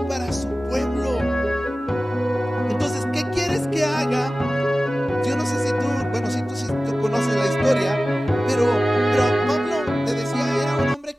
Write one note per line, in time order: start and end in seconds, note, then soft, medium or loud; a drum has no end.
0.00 0.24 E2 medium
0.06 0.25 F#4 medium
0.28 1.72 C#2 medium
0.28 1.87 C#3 medium
0.28 1.87 B3 medium
0.28 0.48 C#4 medium
0.28 1.87 E4 medium
0.28 frame drum medium
0.51 0.70 G#4 medium
0.74 0.93 B3 medium
0.74 1.10 G#4 medium
0.97 1.16 G#4 medium
1.13 1.20 D#5 medium
1.20 1.39 B3 medium
1.20 1.67 C#5 medium
1.20 frame drum medium
1.43 1.62 G#4 medium
1.43 frame drum soft
1.65 1.85 C#4 medium
1.65 1.75 B4 medium
1.87 3.46 G#2 medium
1.87 3.47 B2 medium
1.87 3.47 G#3 medium
1.87 2.08 F#4 medium
1.87 3.47 F#4 medium
1.87 2.76 B4 medium
1.87 frame drum medium
2.12 2.31 B3 medium
2.35 2.54 F#4 medium
2.58 2.77 B3 medium
2.80 2.99 F#4 medium
2.80 frame drum medium
3.03 3.23 B3 medium
3.03 frame drum soft
3.27 3.46 F#4 medium
3.48 5.07 C#3 medium
3.48 5.06 C#3 medium
3.48 5.07 B3 medium
3.48 3.68 C#4 medium
3.48 5.07 E4 medium
3.48 frame drum medium
3.71 3.91 G#4 medium
3.95 4.14 B3 medium
3.95 4.42 G#4 medium
4.17 4.37 G#4 medium
4.40 4.59 B3 medium
4.40 4.88 C#5 medium
4.40 frame drum medium
4.63 4.82 G#4 medium
4.63 frame drum soft
4.86 5.05 C#4 medium
4.86 5.07 B4 medium
5.09 6.66 G#2 medium
5.09 6.67 B2 medium
5.09 6.67 G#3 medium
5.09 6.67 F#4 medium
5.09 5.28 F#4 medium
5.09 5.96 B4 medium
5.09 frame drum soft
5.32 5.51 B3 medium
5.55 5.74 F#4 medium
5.78 5.97 B3 medium
6.00 6.20 F#4 medium
6.00 frame drum soft
6.23 6.43 B3 medium
6.46 6.65 F#4 medium
6.68 8.25 C#3 medium
6.68 8.12 C#3 medium
6.68 8.12 B3 medium
6.68 6.88 C#4 medium
6.68 8.24 E4 medium
6.68 8.12 E4 medium
6.68 frame drum soft
6.92 7.11 G#4 medium
7.14 7.34 B3 medium
7.14 7.61 C#5 medium
7.38 7.57 G#4 medium
7.60 7.79 B3 medium
7.60 8.03 D#5 medium
7.60 frame drum soft
7.82 8.02 G#4 medium
7.82 frame drum soft
8.06 8.25 C#4 medium
8.06 8.16 C#5 medium
8.28 9.71 G#2 medium
8.28 9.86 B2 medium
8.28 9.86 G#3 medium
8.28 8.48 F#4 medium
8.28 9.86 F#4 medium
8.28 9.90 G#4 loud
8.28 8.76 B4 medium
8.28 frame drum medium
8.51 8.70 B3 medium
8.73 8.93 F#4 medium
8.73 9.38 D#5 medium
8.96 9.15 B3 medium
9.18 9.38 F#4 medium
9.18 frame drum medium
9.41 9.61 B3 medium
9.41 frame drum soft
9.65 9.84 F#4 medium
9.87 10.95 C#3 medium
9.87 10.95 B3 medium
9.87 10.07 C#4 medium
9.87 10.95 E4 medium
9.87 frame drum medium
10.10 10.29 G#4 medium
10.33 10.52 B3 medium
10.33 10.76 G#4 medium
10.56 10.75 G#4 medium
10.78 10.95 B3 medium
10.78 10.95 C#5 loud
10.78 frame drum medium